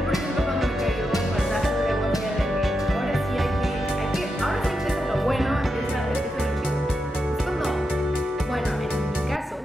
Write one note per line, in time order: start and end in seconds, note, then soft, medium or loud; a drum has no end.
0.00 0.20 F#1 loud
0.00 3.59 D3 medium
0.00 3.60 B3 medium
0.00 0.12 D4 medium
0.00 0.13 F#4 medium
0.00 1.59 F#4 medium
0.00 0.13 B4 medium
0.00 0.14 C#5 medium
0.00 0.39 C#5 loud
0.00 1.61 C#5 medium
0.12 0.32 D4 medium
0.12 0.32 F#4 medium
0.12 0.33 B4 medium
0.12 0.33 C#5 medium
0.12 snare loud
0.12 ride medium
0.37 0.59 F#1 loud
0.37 0.57 D4 medium
0.37 0.57 F#4 medium
0.37 0.57 B4 medium
0.37 0.58 C#5 medium
0.37 0.65 E5 loud
0.37 kick medium
0.37 ride medium
0.61 0.84 F#1 loud
0.61 0.81 D4 medium
0.61 0.82 F#4 medium
0.61 0.82 B4 loud
0.61 0.82 C#5 loud
0.61 0.90 D5 loud
0.61 kick medium
0.61 ride medium
0.77 snare soft
0.87 1.09 F#1 medium
0.87 1.07 D4 medium
0.87 1.07 F#4 medium
0.87 1.07 B4 medium
0.87 1.08 C#5 medium
0.87 1.39 C#5 loud
0.87 kick medium
0.87 ride medium
1.12 1.34 F#1 loud
1.12 1.32 D4 medium
1.12 1.32 F#4 medium
1.12 1.32 B4 medium
1.12 1.33 C#5 medium
1.12 snare loud
1.12 ride medium
1.38 1.59 F#1 medium
1.38 1.57 D4 medium
1.38 1.58 F#4 medium
1.38 1.58 B4 medium
1.38 1.58 C#5 medium
1.38 1.62 C#5 medium
1.38 kick medium
1.38 open hi-hat medium
1.38 ride soft
1.63 1.84 G1 loud
1.63 2.35 G2 medium
1.63 3.62 G3 medium
1.63 1.83 D4 loud
1.63 1.83 G4 medium
1.63 3.62 G4 medium
1.63 1.83 B4 medium
1.63 1.83 D5 loud
1.63 2.16 D5 loud
1.63 kick loud
1.63 hi-hat pedal medium
1.63 ride medium
1.88 2.20 G1 loud
1.88 2.08 D4 medium
1.88 2.08 G4 medium
1.88 2.08 B4 medium
1.88 2.08 D5 medium
1.88 ride medium
2.13 2.33 D4 medium
2.13 2.33 G4 medium
2.13 2.33 B4 medium
2.13 2.33 D5 medium
2.13 2.39 E5 medium
2.13 snare loud
2.13 ride medium
2.38 2.59 G1 loud
2.38 2.58 D4 medium
2.38 2.58 G4 medium
2.38 2.58 B4 medium
2.38 2.58 C#5 medium
2.38 3.35 D5 medium
2.38 kick medium
2.38 ride medium
2.63 2.84 G1 loud
2.63 2.82 D4 loud
2.63 2.83 G4 medium
2.63 2.83 B4 medium
2.63 2.83 C#5 loud
2.63 kick medium
2.63 ride medium
2.78 snare soft
2.88 3.09 G1 loud
2.88 3.08 D4 medium
2.88 3.08 G4 medium
2.88 3.08 B4 medium
2.88 3.08 E5 medium
2.88 kick medium
2.88 ride medium
3.13 3.34 G1 loud
3.13 3.33 D4 medium
3.13 3.33 G4 medium
3.13 3.33 B4 medium
3.13 3.33 D5 medium
3.13 high tom medium
3.38 3.59 F#1 loud
3.38 3.58 D4 medium
3.38 3.58 G4 medium
3.38 3.58 B4 medium
3.38 3.58 D5 loud
3.38 mid tom medium
3.53 floor tom medium
3.63 3.84 G1 loud
3.63 4.35 G2 medium
3.63 5.62 D3 medium
3.63 5.62 G3 medium
3.63 5.62 B3 medium
3.63 3.83 D4 loud
3.63 3.83 G4 loud
3.63 5.62 G4 medium
3.63 3.83 B4 medium
3.63 3.83 D5 loud
3.63 kick medium
3.63 crash medium
3.88 4.20 G1 loud
3.88 4.08 D4 medium
3.88 4.08 G4 medium
3.88 4.08 B4 medium
3.88 4.08 D5 loud
3.88 closed hi-hat medium
4.13 4.33 D4 medium
4.13 4.33 G4 medium
4.13 4.33 B4 medium
4.13 4.33 D5 medium
4.13 snare loud
4.13 closed hi-hat medium
4.38 4.59 G1 medium
4.38 4.58 D4 medium
4.38 4.58 G4 medium
4.38 4.58 B4 medium
4.38 4.59 D5 medium
4.38 closed hi-hat medium
4.63 4.84 G1 loud
4.63 4.83 D4 medium
4.63 4.83 G4 medium
4.63 4.83 B4 medium
4.63 4.84 E5 loud
4.63 kick medium
4.63 closed hi-hat medium
4.78 snare soft
4.89 5.09 G1 medium
4.89 5.08 D4 medium
4.89 5.08 G4 medium
4.89 5.08 B4 medium
4.89 5.09 D5 medium
4.89 kick medium
4.89 closed hi-hat medium
5.14 5.34 G1 loud
5.14 5.33 D4 medium
5.14 5.33 G4 medium
5.14 5.34 B4 medium
5.14 5.34 D5 medium
5.14 high tom soft
5.28 mid tom medium
5.39 5.59 C#2 medium
5.39 5.58 D4 medium
5.39 5.58 G4 medium
5.39 5.59 B4 medium
5.39 5.59 E5 medium
5.39 mid tom medium
5.53 floor tom medium
5.64 5.84 D2 loud
5.64 6.36 D3 medium
5.64 5.83 D4 medium
5.64 5.84 F#4 medium
5.64 5.84 A4 medium
5.64 5.84 B4 loud
5.64 kick loud
5.64 crash medium
5.89 6.21 D2 medium
5.89 6.08 D4 medium
5.89 6.09 F#4 medium
5.89 6.09 A4 medium
5.89 6.16 B4 medium
5.89 6.09 B4 medium
5.89 closed hi-hat medium
6.14 6.33 D4 medium
6.14 6.33 F#4 medium
6.14 6.34 A4 medium
6.14 6.65 C#5 medium
6.14 6.34 C#5 medium
6.14 closed hi-hat medium
6.38 6.59 D2 medium
6.38 6.58 D4 medium
6.38 6.58 F#4 medium
6.38 6.58 A4 medium
6.38 6.59 B4 medium
6.38 closed hi-hat medium
6.63 6.85 D2 medium
6.63 6.83 D4 medium
6.63 6.83 F#4 medium
6.63 6.84 A4 medium
6.63 6.84 B4 medium
6.63 7.17 B4 medium
6.63 closed hi-hat medium
6.89 7.10 D2 medium
6.89 7.08 D4 medium
6.89 7.08 F#4 medium
6.89 7.09 A4 medium
6.89 7.09 C#5 medium
6.89 kick medium
6.89 closed hi-hat medium
7.14 7.35 D2 medium
7.14 7.33 D4 medium
7.14 7.34 F#4 medium
7.14 7.34 A4 medium
7.14 7.67 A4 medium
7.14 7.34 C#5 medium
7.14 closed hi-hat medium
7.39 7.60 C#2 medium
7.39 7.58 D4 medium
7.39 7.58 F#4 medium
7.39 7.59 A4 medium
7.39 7.59 B4 medium
7.39 kick medium
7.39 closed hi-hat medium
7.64 7.85 D2 loud
7.64 8.36 D3 medium
7.64 7.84 D4 medium
7.64 7.84 F#4 medium
7.64 7.90 F#4 medium
7.64 7.84 A4 medium
7.64 7.85 B4 medium
7.64 closed hi-hat medium
7.89 8.22 D2 medium
7.89 8.09 D4 medium
7.89 8.09 F#4 medium
7.89 8.37 F#4 medium
7.89 8.09 A4 medium
7.89 8.09 D5 medium
7.89 closed hi-hat medium
8.14 8.34 D4 medium
8.14 8.34 F#4 medium
8.14 8.34 A4 medium
8.14 8.34 B4 medium
8.14 closed hi-hat medium
8.38 8.61 D2 medium
8.38 8.58 D4 medium
8.38 8.59 F#4 medium
8.38 8.59 A4 medium
8.38 8.59 B4 medium
8.38 8.67 B4 medium
8.38 kick medium
8.38 closed hi-hat medium
8.64 8.85 D2 loud
8.64 8.84 D4 medium
8.64 8.84 F#4 medium
8.64 8.84 A4 medium
8.64 9.36 A4 medium
8.64 8.85 B4 medium
8.64 kick medium
8.64 closed hi-hat medium
8.89 9.11 D2 medium
8.89 9.09 D4 medium
8.89 9.09 F#4 medium
8.89 9.09 A4 medium
8.89 9.10 B4 medium
8.89 closed hi-hat medium
9.14 9.36 D2 medium
9.14 9.34 D4 medium
9.14 9.34 F#4 medium
9.14 9.34 A4 medium
9.14 9.35 D5 medium
9.14 closed hi-hat medium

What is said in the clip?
por ejemplo, cuando me cayó el baldazo de agua fría de que ahora sí hay que, hay que, ahora sí empieza lo bueno, empieza, empieza lo chido, es cuando, bueno, en mi caso,